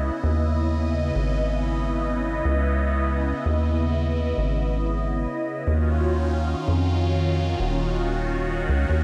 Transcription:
0.00 0.11 C#2 medium
0.00 5.63 C#3 medium
0.00 5.63 B3 medium
0.00 5.63 E4 medium
0.00 5.63 D#5 medium
0.24 1.12 D#2 medium
1.15 2.42 G#1 medium
2.45 3.33 C#2 loud
3.46 4.34 D#2 medium
4.38 5.27 G#1 medium
5.67 6.56 D#2 loud
5.67 9.04 D#3 medium
5.67 9.04 C#4 medium
5.67 8.86 F4 medium
5.67 9.04 F#4 medium
6.68 7.56 F2 medium
7.60 8.69 D#1 medium
8.69 8.86 C#2 loud
8.89 9.04 D#2 loud
8.89 9.04 D#4 medium

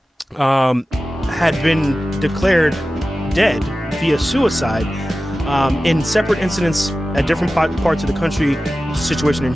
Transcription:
0.91 1.21 E1 medium
0.91 1.22 E2 loud
0.91 1.22 E3 loud
0.91 9.54 D4 medium
0.91 9.54 G4 medium
0.91 5.64 E5 medium
0.91 kick loud
0.91 closed hi-hat medium
1.22 1.51 A1 medium
1.22 1.51 A2 medium
1.22 1.52 A3 medium
1.22 kick loud
1.22 closed hi-hat medium
1.52 2.38 G1 medium
1.52 2.41 G2 medium
1.52 2.41 G3 medium
1.52 snare medium
1.52 closed hi-hat medium
1.52 tambourine medium
1.84 closed hi-hat medium
2.12 closed hi-hat medium
2.28 snare soft
2.42 2.98 E1 medium
2.42 3.00 E2 medium
2.42 3.01 E3 medium
2.42 kick loud
2.42 closed hi-hat medium
2.72 snare loud
2.72 closed hi-hat medium
2.72 tambourine medium
3.00 3.57 G1 medium
3.00 3.60 G2 medium
3.00 3.60 G3 medium
3.00 kick loud
3.00 closed hi-hat medium
3.31 kick loud
3.31 closed hi-hat medium
3.61 3.89 A1 medium
3.61 3.90 A2 medium
3.61 3.90 A3 medium
3.61 kick loud
3.61 closed hi-hat medium
3.91 4.19 D2 medium
3.91 4.20 D3 medium
3.91 4.20 D4 medium
3.91 snare loud
3.91 closed hi-hat medium
3.91 tambourine medium
4.21 4.76 E1 medium
4.21 4.79 E2 medium
4.21 4.79 E3 medium
4.21 kick loud
4.21 closed hi-hat medium
4.51 closed hi-hat medium
4.80 5.36 G1 medium
4.80 5.38 G2 medium
4.80 5.39 G3 loud
4.80 kick loud
4.80 closed hi-hat medium
5.10 snare loud
5.10 closed hi-hat medium
5.10 tambourine medium
5.38 5.67 E1 medium
5.38 5.67 E2 medium
5.38 5.67 E3 loud
5.38 kick medium
5.38 closed hi-hat medium
5.68 5.97 E1 medium
5.68 5.98 E2 loud
5.68 5.98 E3 loud
5.68 9.54 D5 medium
5.68 kick loud
5.68 closed hi-hat medium
5.98 6.27 A1 medium
5.98 6.28 A2 medium
5.98 6.28 A3 medium
5.98 closed hi-hat medium
6.27 7.14 G1 medium
6.27 7.16 G2 medium
6.27 7.17 G3 medium
6.27 snare loud
6.27 closed hi-hat medium
6.27 tambourine medium
6.58 closed hi-hat medium
6.88 closed hi-hat medium
7.17 7.73 E1 medium
7.17 7.76 E2 medium
7.17 7.76 E3 medium
7.17 kick loud
7.17 closed hi-hat medium
7.48 snare loud
7.48 closed hi-hat medium
7.48 tambourine medium
7.77 8.33 G1 medium
7.77 8.36 G2 medium
7.77 8.36 G3 loud
7.77 kick loud
7.77 closed hi-hat medium
8.07 kick loud
8.07 closed hi-hat medium
8.36 8.65 A1 medium
8.36 8.64 A2 medium
8.36 8.65 A3 loud
8.36 kick loud
8.36 closed hi-hat medium
8.51 snare soft
8.64 8.94 D2 medium
8.64 8.94 D3 medium
8.64 8.95 D4 medium
8.64 snare loud
8.64 closed hi-hat medium
8.64 tambourine medium
8.94 9.52 E1 medium
8.94 9.53 E2 medium
8.94 9.53 E3 medium
8.94 kick loud
8.94 closed hi-hat medium
9.25 closed hi-hat medium

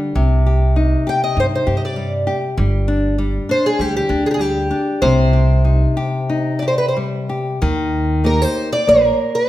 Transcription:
0.00 0.11 D3 medium
0.00 0.15 G3 soft
0.15 0.94 C2 medium
0.15 2.54 C3 medium
0.46 0.76 G4 soft
0.76 1.05 D#4 soft
1.07 1.36 G4 medium
1.07 1.23 G5 medium
1.24 1.38 D#5 medium
1.36 1.56 G2 medium
1.36 1.66 D#4 soft
1.36 1.45 C5 medium
1.55 1.76 C5 medium
1.67 2.26 G2 medium
1.67 1.96 G4 soft
1.77 1.83 D#5 soft
1.85 2.12 D5 medium
1.96 2.26 G3 soft
2.27 2.57 G4 soft
2.57 3.37 G1 medium
2.57 3.17 G3 medium
2.88 3.18 D4 soft
3.18 3.48 G3 soft
3.49 3.79 D4 soft
3.49 3.64 C5 medium
3.66 3.81 G#4 medium
3.79 3.99 D2 medium
3.79 4.09 G3 soft
3.79 3.95 G4 medium
3.97 4.24 G4 medium
4.09 4.70 D2 medium
4.09 4.39 D4 medium
4.26 4.30 G#4 medium
4.31 4.34 G4 medium
4.31 4.41 G#4 medium
4.39 4.70 G3 soft
4.39 5.02 G4 medium
4.71 5.01 D4 soft
5.02 5.85 C2 medium
5.02 7.58 C3 medium
5.02 6.53 C5 medium
5.33 5.64 G4 soft
5.65 5.96 D#4 soft
5.97 6.28 G4 medium
6.29 6.61 D#4 soft
6.59 6.95 G4 soft
6.59 6.67 D5 medium
6.68 6.77 C5 medium
6.78 6.87 B4 medium
6.88 6.97 C5 medium
6.97 7.29 G3 soft
7.29 7.61 G4 soft
7.62 8.44 D#2 medium
7.62 8.23 D#3 medium
8.24 8.75 A#3 soft
8.24 8.75 D#4 soft
8.24 8.75 G4 soft
8.24 8.42 A#4 medium
8.42 8.72 C5 medium
8.72 8.88 D5 medium
8.87 9.08 A#1 medium
8.87 9.48 A#3 soft
8.87 9.37 A#4 medium
9.35 9.49 C5 medium

